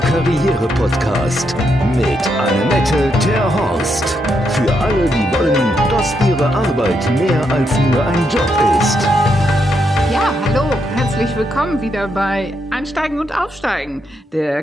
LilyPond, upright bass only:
\new Staff \with { instrumentName = "Upright bass" } { \clef bass \time 7/8 \tempo 4 = 135 f,,4. c,4 f,,4 | c,4. g,4 b,,4 | aes,,4. ees,4 aes,,4 | g,,4. d,4 g,,4 |
c,4. g,4 c,4 | aes,,4. ees,4 aes,,4 | g,,4. d,4 g,,4 | g,,2.~ g,,8~ |
g,,2.~ g,,8 | }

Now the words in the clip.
Karriere-Podcast mit Annemette Terhorst. Für alle, die wollen, dass ihre Arbeit mehr als nur ein Job ist. Ja, hallo, herzlich willkommen wieder bei Einsteigen und Aufsteigen, der